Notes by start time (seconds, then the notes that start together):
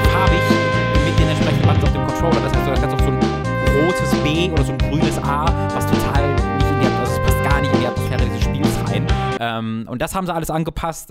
Already playing: G#3 C4 D#4 G4 C5
0.04 G#1 D#3 G#3 C4 D#4 G4 A#4, kick, hi-hat pedal, open hi-hat
0.27 G#3 C4 D#4 G4, kick, hi-hat pedal, open hi-hat
0.49 G#3 C4 D#4 G4, snare, hi-hat pedal, open hi-hat
0.72 A#1 G#3 C4 D#4 G4, snare, hi-hat pedal, open hi-hat
0.95 G#1 G#3 C4 D#4 G4, kick, hi-hat pedal, open hi-hat
1.18 G#1 G#3 C4 D#4 G4, kick, hi-hat pedal, open hi-hat
1.40 A#1 G#3 C4 D#4 G4, snare
1.51 high tom
1.63 A#1 C4 D#4 G4, mid tom
1.75 floor tom
1.86 C2 C4 D#4 G4, kick, closed hi-hat
2.08 C4, closed hi-hat
2.20 C2
2.31 G4, snare, closed hi-hat
2.53 C2 D#4 F4, kick, snare, closed hi-hat
2.76 C3 C4 G4, kick, closed hi-hat
2.98 C2 D#4, kick, closed hi-hat
3.21 D2 G4, snare, closed hi-hat
3.44 A#1 C4 C5, closed hi-hat
3.66 C2 C4 G4, kick, closed hi-hat
3.89 C4, closed hi-hat
4.00 C2
4.11 G4, snare, closed hi-hat
4.33 D#2 D#4, closed hi-hat
4.57 C3 C4, kick, closed hi-hat
4.79 C2 D#4, kick, closed hi-hat
5.01 G4, snare, closed hi-hat
5.24 D2 C4, closed hi-hat
5.47 G1 G3 D4 G4, kick, closed hi-hat
5.69 A#3, closed hi-hat
5.80 G1
5.92 G4, snare, closed hi-hat
6.15 G1 D4 F4, kick, closed hi-hat
6.38 G2 A#3 G4, kick, closed hi-hat
6.60 G1 D4, kick, closed hi-hat
6.82 A#1 G4, snare, closed hi-hat
7.05 F1 A#3 C5, closed hi-hat
7.27 G1 G3 G4, kick, closed hi-hat
7.50 A#3, kick, closed hi-hat
7.62 G1
7.73 G4, snare, closed hi-hat
7.96 G1 C4, closed hi-hat
8.07 D4
8.19 G2 A#3, kick, closed hi-hat
8.41 G1 D4, kick, closed hi-hat
8.63 A#1 G4, snare, closed hi-hat
8.87 A#1 A#3, closed hi-hat
9.08 C2 C3 G3 C4 D#4 G4, kick, closed hi-hat
9.12 G4
9.31 C4, closed hi-hat